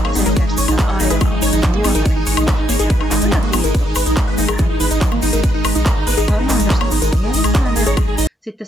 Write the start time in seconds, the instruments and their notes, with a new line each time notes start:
Already playing: ambient pad G#3, analog synth pad D#4 G#4 G#5
0.05 analog synth bass G#1, synth arpeggio sound A#3, supersaw synth C#5, high woodblock
0.15 analog synth bass G#1, synth arpeggio sound B3, supersaw synth D#4, open hi-hat, shaker
0.26 analog synth bass G#1, supersaw synth D#4, synth arpeggio sound A#4, closed hi-hat, shaker
0.36 supersaw synth C#5, kick, closed hi-hat, shaker
0.47 analog synth bass G#1, supersaw synth D#4
0.57 analog synth bass G#1, supersaw synth C#5, open hi-hat, shaker
0.68 analog synth bass A#1, supersaw synth D#4, closed hi-hat, high woodblock, shaker
0.79 synth arpeggio sound G#3, supersaw synth D#4, kick, clap, closed hi-hat, shaker
0.89 analog synth bass G#1, supersaw synth C#5
1.00 analog synth bass G#1, synth arpeggio sound A#3, supersaw synth D#4, open hi-hat, shaker
1.10 analog synth bass G#1, synth arpeggio sound G#4, supersaw synth B4, closed hi-hat, shaker
1.21 synth arpeggio sound F#3, supersaw synth D#4, kick, closed hi-hat, high woodblock, shaker
1.31 analog synth bass G#1, supersaw synth D#4
1.42 analog synth bass G#1, synth arpeggio sound D#4, supersaw synth C#5, open hi-hat, shaker
1.52 analog synth bass G#1, supersaw synth D#4, closed hi-hat, shaker
1.62 synth arpeggio sound F#3, supersaw synth D#4, kick, clap, closed hi-hat, shaker
1.74 analog synth bass G#1, synth arpeggio sound A#3
1.84 analog synth bass G#1, synth arpeggio sound B3, supersaw synth D#4, open hi-hat, high woodblock, shaker
1.95 analog synth bass G#1, supersaw synth D#4, synth arpeggio sound A#4, closed hi-hat, shaker
2.05 supersaw synth C#5, kick, closed hi-hat, shaker
2.16 analog synth bass G#1, supersaw synth D#4
2.26 analog synth bass G#1, supersaw synth C#5, open hi-hat, shaker
2.37 analog synth bass A#1, supersaw synth D#4, closed hi-hat, high woodblock, shaker
2.48 synth arpeggio sound G#3, supersaw synth B4, kick, clap, closed hi-hat, shaker
2.58 analog synth bass G#1, supersaw synth D#4
2.69 analog synth bass G#1, synth arpeggio sound A#3, supersaw synth C#5, open hi-hat, shaker
2.79 analog synth bass G#1, supersaw synth D#4, synth arpeggio sound G#4, closed hi-hat, shaker
2.90 synth arpeggio sound F#3, supersaw synth B4, kick, closed hi-hat, shaker
3.01 analog synth bass G#1, supersaw synth D#4, high woodblock
3.11 analog synth bass G#1, synth arpeggio sound D#4, supersaw synth D#4, clap, open hi-hat, shaker
3.21 analog synth bass G#1, closed hi-hat, shaker
3.32 synth arpeggio sound F#3, supersaw synth D#4, kick, clap, closed hi-hat, shaker
3.43 analog synth bass G#1, synth arpeggio sound A#3, supersaw synth F#4
3.53 analog synth bass G#1, synth arpeggio sound B3, supersaw synth D#4, open hi-hat, high woodblock, shaker
3.64 analog synth bass G#1, supersaw synth D#4, synth arpeggio sound A#4, closed hi-hat, shaker
3.74 supersaw synth B4, kick, closed hi-hat, shaker
3.85 analog synth bass G#1, supersaw synth D#4
3.95 analog synth bass G#1, supersaw synth B4, open hi-hat, high woodblock, shaker
4.06 analog synth bass A#1, supersaw synth D#4, closed hi-hat, shaker
4.17 synth arpeggio sound G#3, supersaw synth D#4, kick, clap, closed hi-hat, shaker
4.27 analog synth bass G#1, supersaw synth B4
4.38 analog synth bass G#1, synth arpeggio sound A#3, supersaw synth D#4, open hi-hat, shaker
4.48 analog synth bass G#1, synth arpeggio sound G#4, supersaw synth A#4, high woodblock, shaker
4.58 synth arpeggio sound F#3, supersaw synth D#4, analog synth pad A#5, kick, closed hi-hat, shaker
4.70 analog synth bass G#1, supersaw synth D#4
4.80 analog synth bass G#1, synth arpeggio sound D#4, supersaw synth B4, open hi-hat, shaker
4.91 analog synth bass G#1, supersaw synth D#4, closed hi-hat, shaker
5.01 synth arpeggio sound F#3, supersaw synth D#4, kick, clap, closed hi-hat, shaker
5.12 analog synth bass G#1, synth arpeggio sound A#3, high woodblock
5.22 analog synth bass G#1, synth arpeggio sound B3, supersaw synth D#4, open hi-hat, shaker
5.33 analog synth bass G#1, supersaw synth D#4, synth arpeggio sound A#4, closed hi-hat, shaker
5.43 supersaw synth B4, kick, closed hi-hat, shaker
5.54 analog synth bass G#1, supersaw synth D#4
5.65 analog synth bass G#1, supersaw synth B4, open hi-hat, high woodblock, shaker
5.75 analog synth bass A#1, supersaw synth D#4, closed hi-hat, shaker
5.86 synth arpeggio sound G#3, supersaw synth A#4, kick, clap, closed hi-hat, shaker
5.96 analog synth bass G#1, supersaw synth D#4
6.07 analog synth bass G#1, synth arpeggio sound A#3, supersaw synth B4, open hi-hat, shaker
6.17 analog synth bass G#1, supersaw synth D#4, synth arpeggio sound G#4, closed hi-hat, shaker
6.28 synth arpeggio sound F#3, supersaw synth B4, kick, closed hi-hat, high woodblock
6.39 analog synth bass G#1, supersaw synth D#4
6.49 analog synth bass G#1, synth arpeggio sound D#4, supersaw synth D#4, clap, open hi-hat, shaker
6.60 analog synth bass G#1, closed hi-hat, shaker
6.70 synth arpeggio sound F#3, supersaw synth D#4, kick, clap, closed hi-hat, shaker
6.81 analog synth bass G#1, synth arpeggio sound A#3, supersaw synth C#5, high woodblock
6.91 analog synth bass G#1, synth arpeggio sound B3, supersaw synth D#4, open hi-hat, shaker
7.02 analog synth bass G#1, supersaw synth D#4, synth arpeggio sound A#4, closed hi-hat, shaker
7.13 supersaw synth D#5, kick, closed hi-hat, shaker
7.23 analog synth bass G#1, supersaw synth G#4
7.34 analog synth bass G#1, supersaw synth D#5, open hi-hat, shaker
7.44 analog synth bass A#1, supersaw synth G#4, closed hi-hat, high woodblock, shaker
7.54 synth arpeggio sound G#3, supersaw synth G#4, kick, clap, closed hi-hat, shaker
7.65 analog synth bass G#1, supersaw synth D#5
7.76 analog synth bass G#1, synth arpeggio sound A#3, supersaw synth G#4, open hi-hat, shaker
7.86 analog synth bass G#1, synth arpeggio sound G#4, supersaw synth C#5, closed hi-hat, shaker
7.97 synth arpeggio sound F#3, supersaw synth G#4, kick, closed hi-hat, high woodblock, shaker
8.08 analog synth bass G#1, supersaw synth G#4
8.18 analog synth bass G#1, synth arpeggio sound D#4, supersaw synth D#5, open hi-hat, shaker